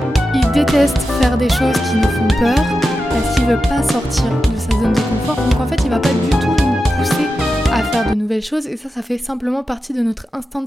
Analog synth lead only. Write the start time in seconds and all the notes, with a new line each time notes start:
Already playing: G5
0.17 F#5
0.44 E5
1.51 G5
2.32 A#5
2.45 G#5
2.85 G5
2.99 F5
3.25 F5
6.33 G#5
6.87 G5
7.40 D#5
7.67 F5
7.94 G5